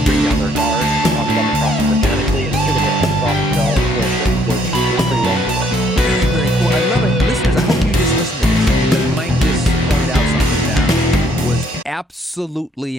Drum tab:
CC |x-x-x-x-x-x-x-x-|x-x-x-x-x-x-x-x-|x-x-x-x-x-x-x-x-|x-x-x-x---------|
SD |--------o-------|-----o--o-------|-----o--o-------|-----o-------oo-|
T1 |----------------|----------------|----------------|--------o-------|
BD |o-o-------------|o-o-----------o-|--o-------------|o-o-------o-o--o|

CC |x-x-x-x-x-x-x-x-|x-x-x-x-x-x-x-x-|
SD |-----o--o-------|-----o--o-------|
T1 |----------------|----------------|
BD |o---o-o-----o-o-|o-o-o--o--o-----|